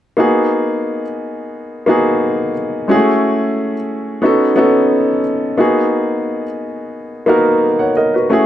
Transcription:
0.17 1.02 A#3 medium
0.17 1.02 B3 medium
0.17 1.03 D#4 medium
0.17 1.03 F#4 medium
0.17 1.04 G#4 medium
1.86 2.50 A#3 medium
1.86 2.51 B3 medium
1.86 2.51 D#4 medium
1.86 2.52 F#4 medium
1.86 2.52 G#4 medium
2.88 2.95 G#3 medium
2.88 3.73 C#4 medium
2.88 3.73 E4 medium
2.88 3.74 F#4 medium
2.88 3.74 G#4 medium
2.94 3.76 A3 medium
4.22 4.50 B3 medium
4.22 4.51 C#4 medium
4.22 4.51 D#4 medium
4.22 4.52 F#4 medium
4.22 4.52 A4 medium
4.56 5.20 B3 medium
4.56 5.21 C#4 medium
4.56 5.21 D#4 medium
4.56 5.21 F#4 medium
4.56 5.21 A4 medium
5.57 6.42 A#3 medium
5.57 6.43 B3 medium
5.57 6.43 D#4 medium
5.57 6.44 F#4 medium
5.57 6.44 G#4 medium
7.26 7.90 A#3 medium
7.26 7.91 B3 medium
7.26 7.91 D#4 medium
7.26 7.63 F#4 medium
7.26 7.63 A#4 medium
7.79 7.96 C#5 soft
7.79 7.95 F#5 medium
7.97 8.13 A#4 medium
7.97 8.13 D#5 medium
8.14 8.30 F#4 soft
8.14 8.45 B4 medium
8.30 8.45 A3 medium
8.30 8.45 C#4 medium
8.30 8.45 E4 medium
8.30 8.45 F#4 medium
8.30 8.45 G#4 medium

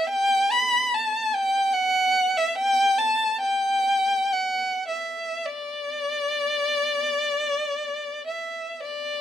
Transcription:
0.09 0.51 G5 loud
0.52 0.94 B5 loud
0.94 1.35 A5 medium
1.35 1.75 G5 loud
1.73 2.36 F#5 loud
2.37 2.58 E5 medium
2.55 2.98 G5 loud
2.98 3.41 A5 loud
3.41 4.32 G5 loud
4.33 4.87 F#5 medium
4.88 5.46 E5 medium
5.46 8.27 D5 medium
8.27 8.80 E5 medium
8.83 9.21 D5 medium

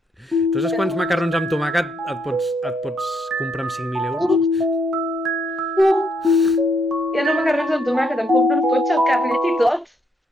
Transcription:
0.31 2.28 E4 medium
0.65 1.19 E5 soft
0.99 1.53 E6 soft
1.33 1.86 G#6 medium
1.66 2.19 E6 soft
1.99 2.32 G#5 soft
2.31 4.24 B4 medium
2.65 3.17 D#5 soft
2.98 3.50 D#6 medium
3.31 3.83 A6 medium
3.63 4.15 D#6 medium
3.95 4.28 A5 medium
4.28 6.21 E4 medium
4.60 5.13 E5 medium
4.93 5.45 E6 medium
5.25 5.78 G#6 medium
5.59 6.12 E6 medium
5.92 6.25 G#5 medium
6.25 8.25 E4 medium
6.58 7.12 C#5 medium
6.91 7.46 C#6 medium
7.25 7.80 A6 medium
7.60 8.16 C#6 medium
7.94 8.29 A5 soft
8.29 9.67 E4 medium
8.29 8.63 F#5 medium
8.63 9.17 B4 soft
8.63 8.97 G#5 medium
8.97 9.51 E5 soft
8.97 9.31 B5 medium
9.31 9.67 B4 soft
9.31 9.67 C#6 medium
9.64 9.67 E5 soft

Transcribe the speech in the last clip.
Tu saps quants macarrons amb tomàquet et pots, et pots comprar amb 5.000 euros? Uf! Ja no macarrons amb tomàquet, em compro un cotxe, el carnet i tot.